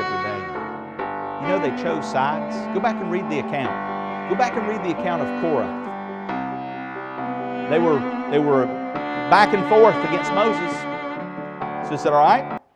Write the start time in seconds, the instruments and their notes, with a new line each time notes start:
Already playing: grand piano D2, upright piano D3 A3, cello F#4
0.55 grand piano F#1, upright piano A3
0.99 grand piano G1, upright piano G3
1.22 upright piano G3
1.44 upright piano G3, cello D4
1.66 upright piano G3, cello B3
1.87 grand piano G1, upright piano G3, cello A3
2.10 upright piano G3
2.32 upright piano D4
2.54 upright piano G3
2.76 upright piano G3
3.00 upright piano G3
3.21 upright piano G3
3.43 upright piano G3
3.62 grand piano G1, cello G3, upright piano G3
3.88 upright piano G3
4.10 upright piano G3
4.32 upright piano G3
4.53 grand piano G1, upright piano G3
4.76 upright piano G3
4.97 cello B3, upright piano D4
5.20 upright piano G3
5.41 upright piano G3
5.63 upright piano G3
5.86 cello G3, upright piano G3
6.08 upright piano G3
6.29 grand piano C2, upright piano C3
6.52 upright piano G3
6.74 upright piano C3
6.95 upright piano G3
7.17 grand piano C2, upright piano C3, cello B3
7.40 upright piano G3
7.61 upright piano C3
7.84 upright piano G3
8.06 upright piano C3
8.27 upright piano G3
8.50 upright piano C3, cello C4
8.72 upright piano G3
8.94 grand piano D2, upright piano D3, cello D4
9.16 upright piano D3
9.37 upright piano D3
9.59 upright piano D3
9.80 grand piano D2, upright piano D3
10.04 upright piano D3
10.25 upright piano A3
10.49 upright piano D3
10.71 upright piano D3
10.93 upright piano D3
11.16 upright piano D3, cello F#3
11.37 upright piano D3
11.60 grand piano D2, upright piano A2
11.83 upright piano D3
12.05 upright piano D3
12.28 upright piano D3
12.50 grand piano D2, upright piano D3, cello A3